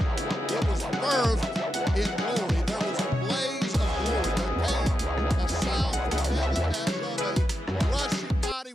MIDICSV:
0, 0, Header, 1, 7, 480
1, 0, Start_track
1, 0, Key_signature, 4, "minor"
1, 0, Tempo, 625000
1, 956, Time_signature, 4, 2, 24, 8
1, 6543, End_track
2, 0, Start_track
2, 0, Title_t, "Digital synth lead"
2, 0, Program_c, 0, 84
2, 717, Note_on_c, 0, 78, 85
2, 806, Note_off_c, 0, 78, 0
2, 858, Note_on_c, 0, 78, 77
2, 921, Note_off_c, 0, 78, 0
2, 1098, Note_on_c, 0, 76, 90
2, 1161, Note_off_c, 0, 76, 0
2, 1198, Note_on_c, 0, 76, 81
2, 1287, Note_off_c, 0, 76, 0
2, 1339, Note_on_c, 0, 78, 98
2, 1486, Note_off_c, 0, 78, 0
2, 1577, Note_on_c, 0, 78, 89
2, 1640, Note_off_c, 0, 78, 0
2, 1678, Note_on_c, 0, 78, 79
2, 1766, Note_off_c, 0, 78, 0
2, 2154, Note_on_c, 0, 76, 95
2, 2267, Note_off_c, 0, 76, 0
2, 2297, Note_on_c, 0, 73, 95
2, 2877, Note_off_c, 0, 73, 0
2, 3593, Note_on_c, 0, 73, 98
2, 3769, Note_off_c, 0, 73, 0
2, 4557, Note_on_c, 0, 78, 89
2, 4646, Note_off_c, 0, 78, 0
2, 4696, Note_on_c, 0, 78, 75
2, 4760, Note_off_c, 0, 78, 0
2, 4936, Note_on_c, 0, 76, 90
2, 5000, Note_off_c, 0, 76, 0
2, 5036, Note_on_c, 0, 76, 80
2, 5125, Note_off_c, 0, 76, 0
2, 5275, Note_on_c, 0, 73, 97
2, 5450, Note_off_c, 0, 73, 0
2, 5515, Note_on_c, 0, 71, 93
2, 5605, Note_off_c, 0, 71, 0
2, 5657, Note_on_c, 0, 71, 76
2, 5721, Note_off_c, 0, 71, 0
2, 6476, Note_on_c, 0, 68, 101
2, 6543, Note_off_c, 0, 68, 0
2, 6543, End_track
3, 0, Start_track
3, 0, Title_t, "Ambient pad"
3, 0, Program_c, 1, 92
3, 0, Note_on_c, 1, 61, 69
3, 0, Note_on_c, 1, 64, 86
3, 0, Note_on_c, 1, 68, 78
3, 2395, Note_off_c, 1, 61, 0
3, 2396, Note_off_c, 1, 64, 0
3, 2396, Note_off_c, 1, 68, 0
3, 6543, End_track
4, 0, Start_track
4, 0, Title_t, "Horn section"
4, 0, Program_c, 2, 61
4, 0, Note_on_c, 2, 59, 89
4, 0, Note_on_c, 2, 63, 79
4, 0, Note_on_c, 2, 64, 81
4, 0, Note_on_c, 2, 68, 97
4, 453, Note_off_c, 2, 59, 0
4, 453, Note_off_c, 2, 63, 0
4, 453, Note_off_c, 2, 64, 0
4, 453, Note_off_c, 2, 68, 0
4, 476, Note_on_c, 2, 59, 95
4, 476, Note_on_c, 2, 64, 84
4, 477, Note_on_c, 2, 63, 87
4, 477, Note_on_c, 2, 68, 103
4, 567, Note_off_c, 2, 59, 0
4, 567, Note_off_c, 2, 63, 0
4, 567, Note_off_c, 2, 64, 0
4, 567, Note_off_c, 2, 68, 0
4, 714, Note_on_c, 2, 59, 80
4, 714, Note_on_c, 2, 63, 74
4, 714, Note_on_c, 2, 64, 74
4, 715, Note_on_c, 2, 68, 91
4, 834, Note_off_c, 2, 59, 0
4, 834, Note_off_c, 2, 63, 0
4, 834, Note_off_c, 2, 64, 0
4, 834, Note_off_c, 2, 68, 0
4, 854, Note_on_c, 2, 59, 86
4, 854, Note_on_c, 2, 63, 76
4, 854, Note_on_c, 2, 64, 79
4, 855, Note_on_c, 2, 68, 97
4, 920, Note_off_c, 2, 59, 0
4, 920, Note_off_c, 2, 63, 0
4, 920, Note_off_c, 2, 64, 0
4, 920, Note_off_c, 2, 68, 0
4, 1676, Note_on_c, 2, 59, 99
4, 1676, Note_on_c, 2, 63, 94
4, 1676, Note_on_c, 2, 64, 91
4, 1676, Note_on_c, 2, 68, 107
4, 1767, Note_off_c, 2, 59, 0
4, 1767, Note_off_c, 2, 63, 0
4, 1767, Note_off_c, 2, 64, 0
4, 1767, Note_off_c, 2, 68, 0
4, 2156, Note_on_c, 2, 59, 87
4, 2156, Note_on_c, 2, 63, 79
4, 2156, Note_on_c, 2, 64, 82
4, 2156, Note_on_c, 2, 68, 93
4, 2247, Note_off_c, 2, 59, 0
4, 2247, Note_off_c, 2, 63, 0
4, 2247, Note_off_c, 2, 64, 0
4, 2247, Note_off_c, 2, 68, 0
4, 2296, Note_on_c, 2, 59, 98
4, 2296, Note_on_c, 2, 63, 84
4, 2296, Note_on_c, 2, 68, 104
4, 2297, Note_on_c, 2, 64, 85
4, 2396, Note_off_c, 2, 59, 0
4, 2396, Note_off_c, 2, 63, 0
4, 2396, Note_off_c, 2, 68, 0
4, 2397, Note_off_c, 2, 64, 0
4, 2877, Note_on_c, 2, 59, 106
4, 2877, Note_on_c, 2, 63, 93
4, 2877, Note_on_c, 2, 64, 97
4, 2877, Note_on_c, 2, 68, 114
4, 3556, Note_off_c, 2, 59, 0
4, 3556, Note_off_c, 2, 63, 0
4, 3556, Note_off_c, 2, 64, 0
4, 3556, Note_off_c, 2, 68, 0
4, 3597, Note_on_c, 2, 59, 89
4, 3598, Note_on_c, 2, 63, 81
4, 3598, Note_on_c, 2, 64, 84
4, 3598, Note_on_c, 2, 68, 97
4, 4293, Note_off_c, 2, 59, 0
4, 4293, Note_off_c, 2, 63, 0
4, 4293, Note_off_c, 2, 64, 0
4, 4293, Note_off_c, 2, 68, 0
4, 4316, Note_on_c, 2, 68, 100
4, 4317, Note_on_c, 2, 59, 92
4, 4317, Note_on_c, 2, 63, 87
4, 4317, Note_on_c, 2, 64, 85
4, 4407, Note_off_c, 2, 59, 0
4, 4407, Note_off_c, 2, 63, 0
4, 4407, Note_off_c, 2, 64, 0
4, 4407, Note_off_c, 2, 68, 0
4, 4556, Note_on_c, 2, 63, 75
4, 4556, Note_on_c, 2, 68, 90
4, 4557, Note_on_c, 2, 59, 82
4, 4557, Note_on_c, 2, 64, 72
4, 4675, Note_off_c, 2, 59, 0
4, 4675, Note_off_c, 2, 63, 0
4, 4675, Note_off_c, 2, 64, 0
4, 4675, Note_off_c, 2, 68, 0
4, 4696, Note_on_c, 2, 59, 89
4, 4696, Note_on_c, 2, 63, 82
4, 4696, Note_on_c, 2, 64, 79
4, 4696, Note_on_c, 2, 68, 95
4, 4761, Note_off_c, 2, 59, 0
4, 4761, Note_off_c, 2, 63, 0
4, 4761, Note_off_c, 2, 64, 0
4, 4761, Note_off_c, 2, 68, 0
4, 5516, Note_on_c, 2, 59, 98
4, 5516, Note_on_c, 2, 63, 94
4, 5517, Note_on_c, 2, 64, 94
4, 5517, Note_on_c, 2, 68, 111
4, 5607, Note_off_c, 2, 59, 0
4, 5607, Note_off_c, 2, 63, 0
4, 5607, Note_off_c, 2, 64, 0
4, 5607, Note_off_c, 2, 68, 0
4, 5996, Note_on_c, 2, 63, 80
4, 5997, Note_on_c, 2, 59, 88
4, 5997, Note_on_c, 2, 64, 80
4, 5997, Note_on_c, 2, 68, 97
4, 6087, Note_off_c, 2, 59, 0
4, 6087, Note_off_c, 2, 63, 0
4, 6087, Note_off_c, 2, 68, 0
4, 6088, Note_off_c, 2, 64, 0
4, 6135, Note_on_c, 2, 59, 94
4, 6135, Note_on_c, 2, 63, 85
4, 6135, Note_on_c, 2, 64, 84
4, 6135, Note_on_c, 2, 68, 104
4, 6241, Note_off_c, 2, 63, 0
4, 6241, Note_off_c, 2, 68, 0
4, 6242, Note_off_c, 2, 59, 0
4, 6242, Note_off_c, 2, 64, 0
4, 6543, End_track
5, 0, Start_track
5, 0, Title_t, "String section"
5, 0, Program_c, 3, 48
5, 0, Note_on_c, 3, 49, 73
5, 0, Note_on_c, 3, 52, 80
5, 0, Note_on_c, 3, 56, 66
5, 0, Note_on_c, 3, 59, 64
5, 2363, Note_off_c, 3, 52, 0
5, 2363, Note_off_c, 3, 59, 0
5, 2364, Note_off_c, 3, 49, 0
5, 2364, Note_off_c, 3, 56, 0
5, 2877, Note_on_c, 3, 49, 80
5, 2877, Note_on_c, 3, 56, 68
5, 2877, Note_on_c, 3, 59, 70
5, 2878, Note_on_c, 3, 52, 82
5, 6543, Note_off_c, 3, 49, 0
5, 6543, Note_off_c, 3, 52, 0
5, 6543, Note_off_c, 3, 56, 0
5, 6543, Note_off_c, 3, 59, 0
5, 6543, End_track
6, 0, Start_track
6, 0, Title_t, "Wobble bass"
6, 0, Program_c, 4, 39
6, 0, Note_on_c, 4, 37, 94
6, 353, Note_off_c, 4, 37, 0
6, 375, Note_on_c, 4, 40, 95
6, 459, Note_off_c, 4, 40, 0
6, 474, Note_on_c, 4, 35, 94
6, 833, Note_off_c, 4, 35, 0
6, 855, Note_on_c, 4, 37, 97
6, 1179, Note_off_c, 4, 37, 0
6, 1195, Note_on_c, 4, 40, 99
6, 1313, Note_off_c, 4, 40, 0
6, 1335, Note_on_c, 4, 40, 103
6, 1660, Note_off_c, 4, 40, 0
6, 1675, Note_on_c, 4, 37, 97
6, 2033, Note_off_c, 4, 37, 0
6, 2055, Note_on_c, 4, 40, 99
6, 2395, Note_off_c, 4, 40, 0
6, 2876, Note_on_c, 4, 37, 101
6, 3233, Note_off_c, 4, 37, 0
6, 3256, Note_on_c, 4, 32, 99
6, 3473, Note_off_c, 4, 32, 0
6, 3495, Note_on_c, 4, 40, 95
6, 3580, Note_off_c, 4, 40, 0
6, 3596, Note_on_c, 4, 35, 98
6, 3820, Note_off_c, 4, 35, 0
6, 3836, Note_on_c, 4, 37, 96
6, 4193, Note_off_c, 4, 37, 0
6, 4216, Note_on_c, 4, 40, 97
6, 4300, Note_off_c, 4, 40, 0
6, 4315, Note_on_c, 4, 35, 95
6, 4673, Note_off_c, 4, 35, 0
6, 4696, Note_on_c, 4, 37, 95
6, 5020, Note_off_c, 4, 37, 0
6, 5037, Note_on_c, 4, 40, 97
6, 5154, Note_off_c, 4, 40, 0
6, 5896, Note_on_c, 4, 42, 101
6, 6113, Note_off_c, 4, 42, 0
6, 6543, End_track
7, 0, Start_track
7, 0, Title_t, "Drums"
7, 134, Note_on_c, 9, 42, 56
7, 211, Note_off_c, 9, 42, 0
7, 235, Note_on_c, 9, 38, 84
7, 311, Note_off_c, 9, 38, 0
7, 374, Note_on_c, 9, 42, 69
7, 451, Note_off_c, 9, 42, 0
7, 474, Note_on_c, 9, 36, 96
7, 475, Note_on_c, 9, 38, 86
7, 551, Note_off_c, 9, 36, 0
7, 552, Note_off_c, 9, 38, 0
7, 615, Note_on_c, 9, 42, 56
7, 692, Note_off_c, 9, 42, 0
7, 714, Note_on_c, 9, 38, 92
7, 791, Note_off_c, 9, 38, 0
7, 854, Note_on_c, 9, 42, 67
7, 931, Note_off_c, 9, 42, 0
7, 955, Note_on_c, 9, 36, 98
7, 956, Note_on_c, 9, 38, 87
7, 1031, Note_off_c, 9, 36, 0
7, 1032, Note_off_c, 9, 38, 0
7, 1096, Note_on_c, 9, 38, 83
7, 1096, Note_on_c, 9, 42, 37
7, 1173, Note_off_c, 9, 38, 0
7, 1173, Note_off_c, 9, 42, 0
7, 1196, Note_on_c, 9, 38, 91
7, 1272, Note_off_c, 9, 38, 0
7, 1335, Note_on_c, 9, 42, 69
7, 1412, Note_off_c, 9, 42, 0
7, 1435, Note_on_c, 9, 36, 95
7, 1435, Note_on_c, 9, 38, 96
7, 1511, Note_off_c, 9, 36, 0
7, 1512, Note_off_c, 9, 38, 0
7, 1576, Note_on_c, 9, 38, 85
7, 1576, Note_on_c, 9, 42, 37
7, 1653, Note_off_c, 9, 38, 0
7, 1653, Note_off_c, 9, 42, 0
7, 1676, Note_on_c, 9, 38, 97
7, 1752, Note_off_c, 9, 38, 0
7, 1815, Note_on_c, 9, 38, 90
7, 1815, Note_on_c, 9, 42, 66
7, 1892, Note_off_c, 9, 38, 0
7, 1892, Note_off_c, 9, 42, 0
7, 1914, Note_on_c, 9, 36, 102
7, 1916, Note_on_c, 9, 38, 104
7, 1991, Note_off_c, 9, 36, 0
7, 1992, Note_off_c, 9, 38, 0
7, 2055, Note_on_c, 9, 38, 93
7, 2055, Note_on_c, 9, 42, 55
7, 2132, Note_off_c, 9, 38, 0
7, 2132, Note_off_c, 9, 42, 0
7, 2155, Note_on_c, 9, 38, 103
7, 2232, Note_off_c, 9, 38, 0
7, 2296, Note_on_c, 9, 38, 95
7, 2296, Note_on_c, 9, 42, 67
7, 2373, Note_off_c, 9, 38, 0
7, 2373, Note_off_c, 9, 42, 0
7, 2395, Note_on_c, 9, 48, 63
7, 2472, Note_off_c, 9, 48, 0
7, 2536, Note_on_c, 9, 38, 64
7, 2613, Note_off_c, 9, 38, 0
7, 2777, Note_on_c, 9, 38, 85
7, 2854, Note_off_c, 9, 38, 0
7, 2875, Note_on_c, 9, 36, 114
7, 2878, Note_on_c, 9, 42, 70
7, 2878, Note_on_c, 9, 49, 104
7, 2952, Note_off_c, 9, 36, 0
7, 2954, Note_off_c, 9, 42, 0
7, 2954, Note_off_c, 9, 49, 0
7, 3117, Note_on_c, 9, 42, 38
7, 3194, Note_off_c, 9, 42, 0
7, 3256, Note_on_c, 9, 42, 57
7, 3333, Note_off_c, 9, 42, 0
7, 3355, Note_on_c, 9, 38, 120
7, 3355, Note_on_c, 9, 42, 72
7, 3432, Note_off_c, 9, 38, 0
7, 3432, Note_off_c, 9, 42, 0
7, 3596, Note_on_c, 9, 42, 38
7, 3596, Note_on_c, 9, 82, 62
7, 3673, Note_off_c, 9, 42, 0
7, 3673, Note_off_c, 9, 82, 0
7, 3735, Note_on_c, 9, 36, 109
7, 3735, Note_on_c, 9, 42, 55
7, 3811, Note_off_c, 9, 42, 0
7, 3812, Note_off_c, 9, 36, 0
7, 3835, Note_on_c, 9, 42, 73
7, 3912, Note_off_c, 9, 42, 0
7, 3975, Note_on_c, 9, 37, 44
7, 4052, Note_off_c, 9, 37, 0
7, 4075, Note_on_c, 9, 36, 110
7, 4075, Note_on_c, 9, 37, 38
7, 4075, Note_on_c, 9, 42, 37
7, 4152, Note_off_c, 9, 36, 0
7, 4152, Note_off_c, 9, 37, 0
7, 4152, Note_off_c, 9, 42, 0
7, 4216, Note_on_c, 9, 42, 56
7, 4292, Note_off_c, 9, 42, 0
7, 4315, Note_on_c, 9, 38, 122
7, 4315, Note_on_c, 9, 42, 73
7, 4392, Note_off_c, 9, 38, 0
7, 4392, Note_off_c, 9, 42, 0
7, 4455, Note_on_c, 9, 36, 62
7, 4532, Note_off_c, 9, 36, 0
7, 4555, Note_on_c, 9, 42, 56
7, 4555, Note_on_c, 9, 82, 64
7, 4631, Note_off_c, 9, 42, 0
7, 4631, Note_off_c, 9, 82, 0
7, 4695, Note_on_c, 9, 37, 40
7, 4695, Note_on_c, 9, 42, 51
7, 4745, Note_off_c, 9, 42, 0
7, 4745, Note_on_c, 9, 42, 68
7, 4772, Note_off_c, 9, 37, 0
7, 4796, Note_off_c, 9, 42, 0
7, 4796, Note_on_c, 9, 42, 71
7, 4872, Note_off_c, 9, 42, 0
7, 5036, Note_on_c, 9, 42, 39
7, 5113, Note_off_c, 9, 42, 0
7, 5176, Note_on_c, 9, 42, 57
7, 5253, Note_off_c, 9, 42, 0
7, 5275, Note_on_c, 9, 38, 121
7, 5275, Note_on_c, 9, 42, 70
7, 5352, Note_off_c, 9, 38, 0
7, 5352, Note_off_c, 9, 42, 0
7, 5515, Note_on_c, 9, 42, 37
7, 5515, Note_on_c, 9, 82, 63
7, 5592, Note_off_c, 9, 42, 0
7, 5592, Note_off_c, 9, 82, 0
7, 5655, Note_on_c, 9, 36, 108
7, 5655, Note_on_c, 9, 42, 53
7, 5732, Note_off_c, 9, 36, 0
7, 5732, Note_off_c, 9, 42, 0
7, 5755, Note_on_c, 9, 37, 38
7, 5755, Note_on_c, 9, 42, 71
7, 5832, Note_off_c, 9, 37, 0
7, 5832, Note_off_c, 9, 42, 0
7, 5895, Note_on_c, 9, 37, 43
7, 5972, Note_off_c, 9, 37, 0
7, 5994, Note_on_c, 9, 38, 63
7, 5994, Note_on_c, 9, 42, 38
7, 5996, Note_on_c, 9, 36, 111
7, 6071, Note_off_c, 9, 38, 0
7, 6071, Note_off_c, 9, 42, 0
7, 6072, Note_off_c, 9, 36, 0
7, 6134, Note_on_c, 9, 42, 57
7, 6210, Note_off_c, 9, 42, 0
7, 6235, Note_on_c, 9, 38, 126
7, 6235, Note_on_c, 9, 42, 73
7, 6311, Note_off_c, 9, 38, 0
7, 6311, Note_off_c, 9, 42, 0
7, 6375, Note_on_c, 9, 36, 65
7, 6452, Note_off_c, 9, 36, 0
7, 6475, Note_on_c, 9, 37, 38
7, 6475, Note_on_c, 9, 42, 59
7, 6475, Note_on_c, 9, 82, 64
7, 6543, Note_off_c, 9, 37, 0
7, 6543, Note_off_c, 9, 42, 0
7, 6543, Note_off_c, 9, 82, 0
7, 6543, End_track
0, 0, End_of_file